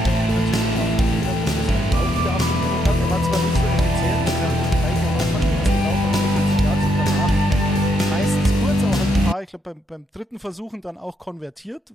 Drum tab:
HH |o-o-o-o-o-o-o-o-|o-o-o-o-o-o-o-o-|o-o-o-o-o-o-o-o-|o-o-o-o-o-o-o-o-|
SD |----o-------o---|----o-------o---|----o--o----o---|----o--o----o---|
BD |o-------o-----o-|o-------o-----o-|o-------o-----o-|o-------o-----o-|

HH |o-o-o-o-o-o-o-o-|
SD |----o-------o---|
BD |o-------o-----o-|